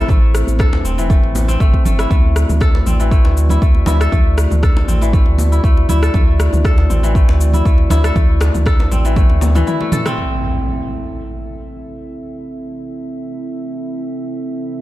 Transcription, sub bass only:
0.09 0.44 A1 loud
0.48 0.81 A1 medium
0.85 1.19 E1 medium
1.23 1.57 A1 medium
1.60 1.71 A1 medium
1.86 2.06 G1 medium
2.11 2.45 D2 loud
2.49 2.83 D2 medium
2.86 3.21 A1 loud
3.25 3.58 D2 medium
3.62 3.83 D2 medium
3.87 4.08 D2 loud
4.12 4.47 D2 loud
4.51 4.85 D2 medium
4.88 5.23 A1 loud
5.27 5.60 D2 medium
5.64 5.84 D2 medium
5.89 6.10 D2 loud
6.14 6.49 D2 loud
6.53 6.86 D2 medium
6.90 7.24 A1 loud
7.28 7.62 D2 medium
7.65 7.86 D2 medium
7.91 8.11 D2 loud
8.16 8.50 D2 loud
8.54 8.88 D2 medium
8.91 9.26 A1 loud
9.30 9.63 D2 medium

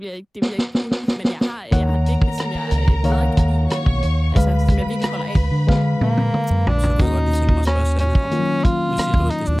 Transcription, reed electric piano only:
1.71 2.56 D#3 medium
1.71 2.56 A#3 medium
1.71 2.56 C#5 medium
1.71 2.57 F#5 medium
3.03 3.88 D#3 medium
3.03 3.88 A#3 medium
3.03 3.88 C#5 medium
3.03 3.11 F5 medium
3.12 3.92 F#5 medium
4.35 5.19 D3 medium
4.35 5.20 G#3 medium
4.35 5.20 B4 medium
4.35 5.20 F5 medium
5.67 6.52 D3 medium
5.67 6.52 G#3 medium
5.67 6.52 B4 medium
5.67 6.52 F5 medium
6.99 7.83 D#3 medium
6.99 7.84 A#3 medium
6.99 7.84 C#4 medium
6.99 7.84 F#4 medium
8.31 9.15 D#3 medium
8.31 9.16 A#3 medium
8.31 9.16 C#4 medium
8.31 8.39 F4 medium
8.39 9.19 F#3 medium

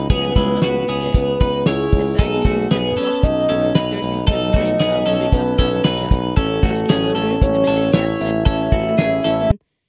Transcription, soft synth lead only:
0.10 1.10 B4 medium
1.15 1.68 B4 medium
1.66 2.18 G#4 medium
2.19 2.67 G#4 medium
2.71 3.25 B4 loud
3.23 4.02 D#5 loud
4.28 5.28 D#5 loud
5.33 6.07 B4 loud
6.37 7.44 A4 medium
7.42 7.94 C#5 loud
8.20 9.52 E5 loud

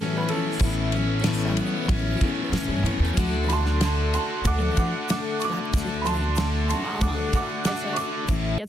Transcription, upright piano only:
0.00 0.14 A4 medium
0.17 0.30 B4 medium
0.29 2.17 A4 medium
3.48 3.52 B5 medium
3.52 3.81 A5 medium
3.52 3.82 C6 loud
3.84 4.13 A5 medium
3.84 4.13 C6 medium
4.15 4.44 A5 medium
4.15 4.45 C6 medium
4.47 4.75 F#5 medium
4.47 4.77 D6 medium
4.77 5.07 F#5 medium
4.77 5.09 D6 medium
5.11 5.40 F#5 medium
5.11 5.41 D6 medium
5.40 5.43 C#6 medium
5.44 5.74 D6 loud
6.02 6.05 B5 medium
6.02 6.36 C6 loud
6.06 6.35 A5 medium
6.37 6.67 A5 medium
6.37 6.67 C6 medium
6.68 6.98 A5 medium
6.68 7.00 C6 medium
7.02 7.31 F#5 medium
7.02 7.32 D6 medium
7.35 7.64 F#5 medium
7.35 7.65 D6 medium
7.66 7.95 F#5 medium
7.66 7.95 D6 medium
7.93 7.97 C#6 medium
7.93 8.27 D6 loud

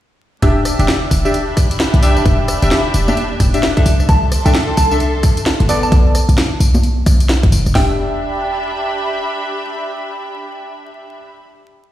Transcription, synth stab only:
0.42 0.74 D4 loud
0.42 0.74 G4 medium
0.42 0.74 E5 loud
0.79 0.88 D4 medium
0.79 0.88 G4 medium
0.79 0.88 E5 loud
1.25 1.34 D4 medium
1.25 1.34 G4 medium
1.25 1.34 E5 loud
2.03 2.59 D4 loud
2.03 2.59 G4 medium
2.03 2.59 E5 loud
2.62 2.80 D4 medium
2.62 2.80 G4 medium
2.62 2.80 E5 loud
3.08 3.17 D4 loud
3.08 3.17 G4 medium
3.08 3.17 E5 loud
3.54 3.74 D4 loud
3.54 3.74 G4 medium
3.54 3.74 E5 loud
3.77 3.94 D4 loud
3.77 3.94 A4 medium
3.77 3.94 E5 loud
4.46 4.55 D4 medium
4.46 4.55 A4 medium
4.46 4.55 E5 loud
4.91 5.00 D4 medium
4.91 5.00 A4 medium
4.91 5.00 E5 loud
5.69 6.15 B3 loud
5.69 6.15 A4 medium
5.69 6.15 D5 loud
7.75 11.18 D4 medium
7.75 11.18 G4 medium
7.75 11.18 E5 medium

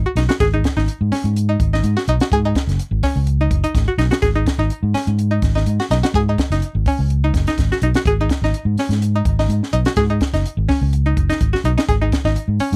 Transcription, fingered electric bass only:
0.15 0.27 B1 medium
0.40 0.61 G#1 loud
0.77 0.87 G#1 medium
1.01 1.11 G#2 medium
1.12 muted fingered electric bass stroke soft
1.24 1.55 G#2 medium
1.60 1.81 G#1 medium
1.83 1.95 G#2 medium
2.08 2.19 B1 medium
2.32 2.53 G#2 loud
2.67 2.78 F#1 medium
2.91 3.01 G#1 medium
3.16 3.47 C#2 medium
3.51 3.62 F#1 medium
3.75 3.86 G#1 loud
3.98 4.10 B1 medium
4.23 4.44 G#1 loud
4.58 4.69 G#1 medium
4.83 4.93 G#2 medium
4.94 muted fingered electric bass stroke soft
5.07 5.38 G#2 medium
5.42 5.63 G#1 medium
5.66 5.78 G#2 medium
5.91 6.02 B1 medium
6.14 6.35 G#2 loud
6.50 6.60 F#1 medium
6.75 6.85 G#1 loud
6.99 7.30 C#2 medium
7.34 7.45 F#1 medium
7.57 7.69 G#1 medium
7.82 7.93 B1 medium
8.05 8.27 G#1 loud
8.42 8.52 G#1 medium
8.65 8.75 G#2 medium
8.76 muted fingered electric bass stroke soft
8.89 9.21 G#2 medium
9.25 9.46 G#1 medium
9.48 9.60 G#2 medium
9.73 9.84 B1 medium
9.97 10.18 G#2 loud
10.33 10.43 F#1 medium
10.57 10.67 G#1 loud
10.81 11.13 C#2 medium
11.17 11.28 F#1 medium
11.41 11.52 G#1 medium
11.64 11.76 B1 medium
11.88 12.10 G#1 loud
12.24 12.35 G#1 medium
12.48 12.58 G#2 medium
12.60 muted fingered electric bass stroke soft
12.72 12.76 G#2 medium

